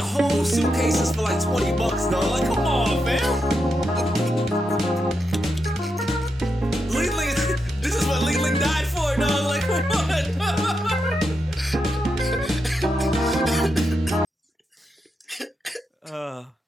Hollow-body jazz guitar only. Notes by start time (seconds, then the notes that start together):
0.19 C#4 C#5
0.33 G#3 G#4
0.52 A#3 A#4
0.66 C4 C5
0.85 D#4 D#5
2.10 F3 G#3 D#4 G4
2.42 A#3 C#4 G#4 C5
3.51 A#3 C#4 G#4 C5
3.84 F3 G#3 D#4
5.33 F3 G#3 D#4 G4
6.42 A3 C4 G4 B4
6.61 A#3 C#4 G#4 C5
6.93 A#3 C#4 G#4 C5
8.22 A#3 C#4 G#4 C5
9.18 A#3 C#4 G#4 C5
11.73 G#3 C4 F4
12.05 G#3 C4 F4
13.33 E3 A#3 D#4
13.77 E3 A#3 D#4
14.10 F3 G#3 D#4 G4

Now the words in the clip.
whole suitcases for like twenty bucks, dog. Like, come on, fam. Ling Ling, this is what Ling Ling died for, dog. Like, come on, dog. uh,